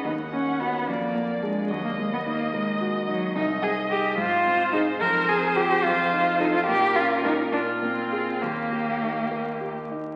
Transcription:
X:1
M:6/8
L:1/16
Q:3/8=72
K:D#phr
V:1 name="Violin"
f6 =d6 | d12 | [K:Ab] e6 c6 | c12 |
B6 F6 | G8- G z3 |]
V:2 name="Cello"
D2 C2 B,2 A,4 G,2 | F, A, G, B, A,2 G,4 F,2 | [K:Ab] E2 A2 G2 F4 E2 | B2 A2 G2 F4 E F |
G2 F2 E2 =D2 C4 | B,8- B,2 z2 |]
V:3 name="Grand piano"
D,,2 A,2 [DF]2 ^E,,2 A,2 [=DG]2 | D,,2 A,2 D2 A2 F2 D2 | [K:Ab] C,,2 C2 [EA]2 A,,2 C2 [EA]2 | F,,2 C2 [FA]2 F,,2 E2 [F=A]2 |
B,,2 D2 [FB]2 B,,2 B,2 [FA]2 | E,,2 B,2 E2 B2 G2 E2 |]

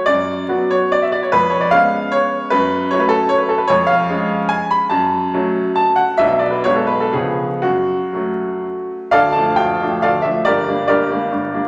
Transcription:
X:1
M:3/4
L:1/16
Q:1/4=141
K:F#m
V:1 name="Grand piano"
d6 c2 d e d c | B2 c d ^e4 c4 | B4 c B A2 c B A B | c2 ^e6 g2 b2 |
a8 a2 f2 | e2 d B c A B A G4 | F8- F2 z2 | [K:Dm] [Adf]2 a2 g4 [Adf]2 e2 |
[GBd]4 [GBd]8 |]
V:2 name="Grand piano" clef=bass
F,,4 [F,B,F]8 | ^E,,4 [G,B,C]8 | F,,4 [F,A,C]8 | ^E,,4 [G,C]8 |
F,,4 [F,A,C]8 | [B,,,F,B,D]4 [B,,,G,B,D]4 [C,,^E,B,C]4 | F,,4 [F,A,C]8 | [K:Dm] [D,,,D,,]2 [F,A,D]2 [D,,,D,,]2 [F,A,D]2 [D,,,D,,]2 [F,A,D]2 |
[G,,,G,,]2 [G,B,D]2 [G,,,G,,]2 [G,B,D]2 [G,,,G,,]2 [G,B,D]2 |]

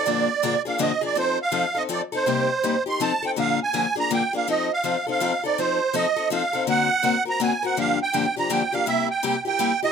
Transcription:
X:1
M:3/4
L:1/16
Q:"Swing" 1/4=164
K:Fmix
V:1 name="Accordion"
d6 f2 e2 d2 | c2 f4 e2 d2 c2- | c6 c'2 a2 g2 | f2 _a4 b2 g2 f2 |
e2 f4 f4 d2 | c4 e4 f4 | ^f6 ^a2 _a2 f2 | f2 g4 b2 g2 f2 |
=e2 g4 g4 _e2 |]
V:2 name="Steel-string acoustic guitar"
[B,,D,F,B,D_A]2 z2 [B,,D,F,B,DA] z [F,B,DA]2 [B,,D,F,B,DA] z [F,B,DA]2 | [F,CEA]2 z2 [F,CEA] z [CEA]2 [F,CEA] z [CEA]2 | [C,G,B,EG]2 z2 [C,G,B,EG] z [B,EG]2 [F,CEA] z [CEA]2 | [B,,D,F,B,D_A]2 z2 [B,,D,F,B,DA] z [F,B,DA]2 [B,,D,F,B,DA] z [F,B,DA]2 |
[F,CEA]2 z2 [F,CEA] z [CEA]2 [F,CEA] z [CEA]2 | [F,CEA]2 z2 [F,CEA] z [CEA]2 [F,CEA] z [CEA]2 | [D,^A,C^F^A]2 z2 [D,A,CFA] z [CFA]2 [D,A,CFA] z [CFA]2 | [G,,D,F,B,DG]2 z2 [G,,D,F,B,DG] z [F,B,DG]2 [G,,D,F,B,DG] z [F,B,DG]2 |
[C,G,B,=EG]2 z2 [C,G,B,EG] z [B,EG]2 [C,G,B,EG] z [B,EG]2 |]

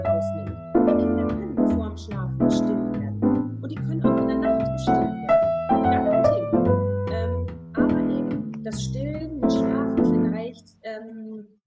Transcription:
X:1
M:4/4
L:1/16
Q:"Swing" 1/4=145
K:Ddor
V:1 name="Upright piano"
e6 z2 d4 z4 | z16 | z6 c4 e4 ^f2- | ^f2 e4 g2 f3/2 _e/2 =e2 d2 c2 |
B6 z8 z2 | z16 | z16 |]
V:2 name="Upright piano"
z6 [A,B,DF]6 z2 [_A,B,DE]2 | z6 [^G,B,DE]6 z2 [=G,B,CD]2 | z6 [G,A,CE]6 z2 [^F,A,CE]2 | z6 [^F,A,CE]6 z2 [=F,A,B,F]2 |
z8 z2 [E,^G,B,D]6 | z8 z2 [^F,A,CE]6 | [F,A,B,D]2 z12 z2 |]
V:3 name="Upright bass" clef=bass
G,,4 E,,4 F,,4 D,,2 z2 | E,,4 C,,4 B,,,4 ^G,,,4 | A,,,4 C,,4 B,,,4 C,,4 | D,,4 E,,4 (3^F,,2 D,,2 C,,2 A,,4 |
G,,4 F,,4 E,,4 B,,,4 | D,,4 C,,4 B,,,4 A,,,4 | G,,,2 z12 z2 |]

